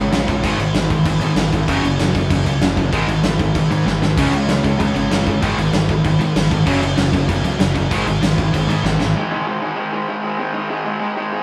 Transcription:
Already playing: G#1 C#3 G#3
0.12 A#1 C#3 G#3, snare, crash
0.28 C#3 G#3, kick, crash
0.44 G#1 G#2 D#3 G#3, kick, crash
0.58 G#1 G#2 D#3, crash
0.74 G#1 G#2 D#3, snare, crash
0.90 G#1 G#2 D#3, kick, crash
1.05 G#1 G#2 D#3, kick, crash
1.20 G#2 D#3, crash
1.35 G#1 G#2 D#3, snare, crash
1.53 G#1 G#2 D#3, kick, crash
1.68 F#1 F#2 C#3 F#3, kick, crash
1.83 F#1 F#2 C#3, crash
1.99 F#1 F#2 C#3, snare, crash
2.15 F#1 F#2 C#3, kick, crash
2.30 F#1 F#2 C#3, kick, crash
2.44 C#2 F#2 C#3, crash
2.60 F#1 F#2 C#3, snare, crash
2.77 F#2 C#3, kick, crash
2.92 G#1 G#2 D#3 G#3, kick, crash
3.07 G#1 G#2 D#3, crash
3.23 G#1 G#2 D#3, snare, crash
3.39 G#1 G#2 D#3, kick, crash
3.55 G#1 G#2 D#3, kick, crash
3.70 G#2 D#3, crash
3.86 G#1 G#2 D#3, snare
4.01 G#1 G#2 D#3, snare
4.17 C#2 C#3 G#3 C#4, kick, crash
4.33 C#2 C#3 G#3, crash
4.48 C#2 C#3 G#3, snare, crash
4.64 C#2 C#3 G#3, kick, crash
4.79 C#2 C#3 G#3, kick, crash
4.96 G#1 C#3 G#3, crash
5.11 G1 C#3 G#3, snare, crash
5.27 C#3 G#3, kick, crash
5.42 G#1 G#2 D#3 G#3, kick, crash
5.58 G#1 G#2 D#3, crash
5.72 G#1 G#2 D#3, snare, crash
5.89 G#1 G#2 D#3, kick, crash
6.04 G#1 G#2 D#3, kick, crash
6.19 G#2 D#3, crash
6.35 G#1 G#2 D#3, snare, crash
6.51 G#1 G#2 D#3, kick, crash
6.66 F#1 F#2 C#3 F#3, kick, crash
6.82 F#1 F#2 C#3, crash
6.96 F#1 F#2 C#3, snare, crash
7.13 F#1 F#2 C#3, kick, crash
7.29 F#1 F#2 C#3, kick, crash
7.43 C#2 F#2 C#3, crash
7.60 F#1 F#2 C#3, snare, crash
7.75 F#2 C#3, kick, crash
7.91 G#1 G#2 D#3 G#3, kick, crash
8.06 G#1 G#2 D#3, crash
8.21 G#1 G#2 D#3, snare, crash
8.38 G#1 G#2 D#3, kick, crash
8.54 G#1 G#2 D#3, kick, crash
8.67 G#2 D#3, crash
8.84 G#1 G#2 D#3, snare
8.99 G#1 G#2 D#3, snare
9.16 G#2 D#3 G#3
9.32 G#2 D#3 G#3
9.47 G#2 D#3 G#3
9.62 G#2 D#3 G#3
9.77 G#2 D#3 G#3
9.93 G#2 D#3 G#3
10.08 G#2 D#3 G#3
10.24 G#2 D#3 G#3
10.38 G#2 D#3 G#3
10.54 G#2 D#3 G#3
10.70 G#2 D#3 G#3
10.85 G#2 D#3 G#3
11.00 G#2 D#3 G#3
11.16 G#2 D#3 G#3
11.32 G#2 D#3 G#3

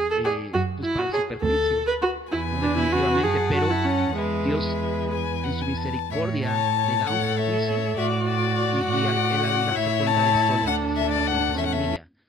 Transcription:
Already playing: E2
0.11 A4
0.24 G#4 D5 F#5
0.53 F#2 F#4
0.83 E4
0.98 F#4
1.13 G#4 C#5 A5
1.42 D2 A4
1.87 B4
2.02 F#4 B4 F#5
2.32 E2 E4 B4 G#5
2.62 D4
2.77 E4
2.92 F#4
3.23 F#2 G#4 F#5 A5
3.54 F#4
3.70 E4
3.85 C#4
4.17 E2 G#3 B4 E5
5.13 G#5
5.44 F#5
5.61 G#5
5.77 A5
6.11 A2 C#5 E5
6.45 C#5 A5
6.77 C#5
7.07 A2 A4 C#5 F#5
7.38 C#5 E5
7.68 C#5
7.96 A2 F#4 D5 E5
8.26 D5
8.55 D5
8.84 A2 D5 F#5
9.14 D5
9.43 D5
9.74 A2 E4 C#5 E5
10.07 A5
10.65 D2 D4 A4 F#5
10.96 E5
11.11 D5
11.27 F#5
11.58 E2 C#4 A4 E5
11.66 F#5
11.73 E5

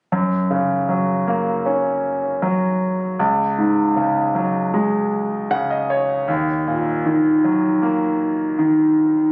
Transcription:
0.12 F#2
0.51 C#3
0.89 F#3
1.27 A#3
1.66 C#4
2.42 F#3
3.19 C#2
3.58 G#2
3.96 C#3
4.35 F#3
4.74 G#3
5.51 C#3 F#5
5.70 D#5
5.90 C#5
6.28 D#2
6.67 A#2
7.06 D#3
7.45 F#3
7.82 A#3
8.59 D#3

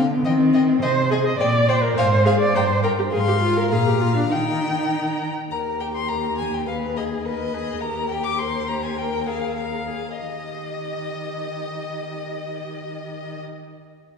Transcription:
Already playing: D3
0.12 B3
0.25 D#3 C4 D#5 G5
0.54 D#5 G5
0.82 C3 C5 D#5 G#5
1.11 G#4 D#5 G#5
1.26 D#5
1.40 A#2 D5 G5
1.69 C5 D5 G5
1.83 A#4
1.97 G#2 C5 F5 G#5
2.26 G#4 F5 G#5
2.40 D5
2.55 G2 C5 G5 A#5
2.83 A#4 G5 A#5
2.99 G4
3.12 G#2 G#4 F5 C6
3.28 G4
3.42 F4
3.57 A#4
3.71 A#2 G#4 F5 A#5
3.87 G4
4.01 F4
4.17 D4
4.30 D#3 D#4 G5 A#5
5.51 D#2 G4 A#4 A#5
5.80 G4 G5
5.95 C6
6.09 A#4 A#5
6.38 G4 G#5
6.54 G5
6.67 G#4 B4 F5
6.96 G#4 D#5
7.24 A#4 B4 D#5
7.53 G#4 B4
7.81 D#2 G4 A#4 A#5
8.10 G4 G5
8.24 D6
8.38 A#4 C5 C6
8.68 G4 A#5
8.83 G#5
8.97 A#4 G5
9.27 G#4 F5
9.56 G#4 A#4 F5
9.87 G#4
10.18 D#3 G4 D#5

